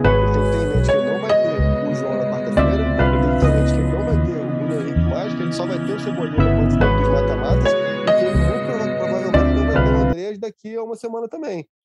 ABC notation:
X:1
M:4/4
L:1/16
Q:"Swing 16ths" 1/4=71
K:G#m
V:1 name="Upright piano"
B4 c2 d6 =d2 B2- | B4 z12 | B4 c2 d6 =d2 B2 |]
V:2 name="Synth keys"
[G,FGBc]6 z6 [=D,=C=Fe]2 [D,CF=f]2 | [C,B,Ed]6 z8 [C,B,Ee]2 | [G,FGBc]6 z6 [=D,=C=Fe]2 [D,CF=f]2 |]
V:3 name="Ambient pad"
[C,G,B,F]12 z4 | [E,B,CE]16 | [C,G,F]12 z4 |]
V:4 name="Fingered electric bass" clef=bass
G,,,3 B,,, z3 C,, z4 =D,,2 =C,,2 | C,,3 D,, z3 E,, z6 =G,,,2 | G,,,3 B,,, z3 C,, z4 =D,,2 =C,,2 |]